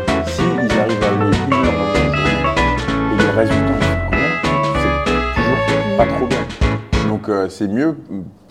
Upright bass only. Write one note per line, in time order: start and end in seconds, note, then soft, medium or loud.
0.08 0.38 E2 medium
0.39 0.69 B2 medium
0.70 1.00 A2 medium
1.01 1.32 G#2 medium
1.32 1.63 F#2 loud
1.63 1.94 E2 medium
1.95 2.25 D2 medium
2.26 2.56 C#2 medium
2.57 2.87 B1 medium
2.88 3.18 A1 medium
3.19 3.49 G#1 medium
3.50 3.81 F#1 medium
3.82 4.12 F1 loud
4.13 4.38 E2 medium
4.44 4.70 D2 medium
4.75 5.02 C#2 medium
5.07 5.33 B1 medium
5.37 5.87 A1 medium
5.99 6.49 E1 medium
6.62 6.72 A1 medium
6.93 7.11 A1 medium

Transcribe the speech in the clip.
s'ils arrivent à allouer une heure dans leur journée et le reste du temps, ils font rien, c'est toujours Oui. pas trop bien. Donc euh, c'est mieux